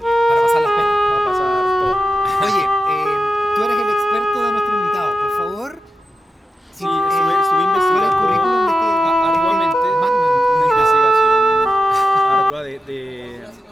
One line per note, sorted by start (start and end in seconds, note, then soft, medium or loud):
0.03 0.68 A#4 medium
0.66 1.29 G#4 soft
1.28 1.95 F#4 soft
1.93 3.05 G4 soft
3.05 5.49 G#4 soft
6.83 7.77 G4 medium
7.76 8.00 F#4 medium
7.99 8.46 G4 soft
8.45 8.69 F#4 soft
8.67 9.73 E4 medium
9.74 10.72 B4 medium
10.71 11.65 A4 medium
11.66 12.50 G4 medium